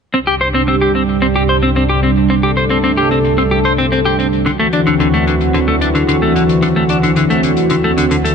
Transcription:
0.13 C2 C3 G3 C4 D4 G4, closed hi-hat
0.27 G4
0.40 C5, closed hi-hat
0.54 C4, closed hi-hat
0.68 C4, closed hi-hat
0.81 G4, closed hi-hat
0.94 C4, closed hi-hat
1.08 closed hi-hat
1.22 C4, closed hi-hat
1.36 G4
1.49 C5, closed hi-hat
1.62 C4, closed hi-hat
1.75 C4, closed hi-hat
1.89 G4
2.03 C4, closed hi-hat
2.16 closed hi-hat
2.30 C4 A4, closed hi-hat
2.43 G4
2.57 C5, closed hi-hat
2.69 C4, closed hi-hat
2.84 C4, closed hi-hat
2.97 G4, closed hi-hat
3.11 C4, closed hi-hat
3.24 closed hi-hat
3.38 C4, closed hi-hat
3.51 G4
3.65 C5, closed hi-hat
3.78 C4, closed hi-hat
3.92 C4, closed hi-hat
4.05 G4
4.19 C4, closed hi-hat
4.33 closed hi-hat
4.46 D2 D3 E3 C4 F#4, closed hi-hat
4.60 A3
4.73 D4, closed hi-hat
4.87 D3, closed hi-hat
5.00 D3, closed hi-hat
5.14 A3, closed hi-hat
5.27 D3, closed hi-hat
5.41 closed hi-hat
5.54 D3, closed hi-hat
5.68 A3
5.81 D4, closed hi-hat
5.95 D3, closed hi-hat
6.08 D3, closed hi-hat
6.22 A3
6.36 D3, closed hi-hat
6.49 closed hi-hat
6.62 D3, closed hi-hat
6.76 A3
6.89 D4, closed hi-hat
7.03 D3, closed hi-hat
7.16 D3, closed hi-hat
7.30 A3, closed hi-hat
7.43 D3, closed hi-hat
7.57 closed hi-hat
7.70 D3, closed hi-hat
7.84 A3
7.98 D3, closed hi-hat
8.11 D3, closed hi-hat
8.25 A3, closed hi-hat

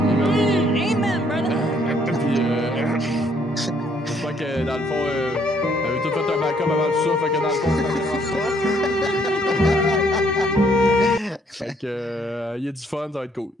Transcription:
Already playing: G#2 D#3 B3 G#4
0.88 A#2 D#3 A#3 G4
3.36 D3 F4
4.55 D#2 G4
5.36 D5
5.63 D#3 D#4 C5
6.14 G#4
6.41 A#4
6.66 D#3 D#4
7.40 G#4
7.64 D#2 G4
8.63 G#3 B3
9.59 D#2 G3 A#3
10.55 C2 A#4

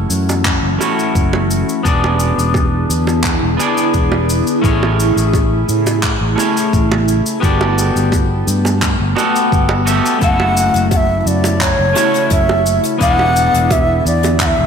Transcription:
Already playing: E3 A3 C#4 E4 F#4 C#5
0.10 F#2, cabasa
0.29 high bongo, cabasa
0.45 kick, clap, cabasa
0.63 F#1
0.78 A3 C#4 E4 F#4, high bongo, cabasa
0.83 C#5
0.99 cabasa
1.15 F#1, kick, cabasa
1.33 high bongo
1.51 cabasa
1.69 cabasa
1.83 E1 D3 B3 D4 E4 G#4, kick, cabasa
1.88 D5
2.04 high bongo
2.20 cabasa
2.38 E1, cabasa
2.54 kick, high bongo, cabasa
2.89 E2, cabasa
3.07 high bongo, cabasa
3.24 kick, clap, cabasa
3.43 E1
3.57 B3 D4 E4 G#4, high bongo, cabasa
3.62 D5
3.78 cabasa
3.94 E1, kick, cabasa
4.12 high bongo
4.29 cabasa
4.47 cabasa
4.62 A1 C#3 A3 C#4 E4 G#4, kick, cabasa
4.66 C#5
4.83 high bongo
5.00 cabasa
5.16 A1, cabasa
5.33 kick, high bongo, cabasa
5.69 A2, cabasa
5.87 high bongo, cabasa
6.03 kick, clap, cabasa
6.21 A1
6.35 A3 C#4 E4 G#4, high bongo
6.39 C#5, cabasa
6.57 cabasa
6.73 A1, kick, cabasa
6.92 high bongo
7.08 cabasa
7.26 cabasa
7.40 G1 B3 F#4 G4 A4, kick, cabasa
7.45 D5
7.61 high bongo
7.78 cabasa
7.96 G1, cabasa
8.12 kick, high bongo, cabasa
8.47 G2, cabasa
8.65 high bongo, cabasa
8.82 kick, clap, cabasa
9.00 G1
9.15 B3 F#4 G4 A4 F#5, high bongo, cabasa
9.36 cabasa
9.52 G1, kick, cabasa
9.69 high bongo
9.85 B3 F#4 G4 A4 E5, cabasa
10.06 cabasa
10.19 F#1 C#3 A3 E4 F#4, kick, closed hi-hat, cabasa
10.23 E5 F#5
10.40 high bongo
10.57 cabasa
10.74 F#1, closed hi-hat, cabasa
10.91 F#5, kick, closed hi-hat, high bongo, cabasa
10.96 E5
11.21 E5
11.26 F#2 D5, cabasa
11.44 closed hi-hat, high bongo, cabasa
11.61 C#5, kick, clap, closed hi-hat, cabasa
11.79 F#1
11.93 A3 C#4 E4 F#4, closed hi-hat, high bongo
11.97 C#5, cabasa
12.14 closed hi-hat, cabasa
12.30 F#1 E5, kick, closed hi-hat, cabasa
12.49 high bongo
12.66 cabasa
12.84 closed hi-hat, cabasa
12.98 E1 D3 B3 D4 E4 G#4 F#5, kick, closed hi-hat, cabasa
13.03 D5
13.19 high bongo
13.36 cabasa
13.54 E1, closed hi-hat, cabasa
13.71 E5, kick, closed hi-hat, high bongo, cabasa
14.05 E2 D5, cabasa
14.23 closed hi-hat, high bongo, cabasa
14.40 F#5, kick, clap, closed hi-hat, cabasa
14.46 E5
14.58 E1

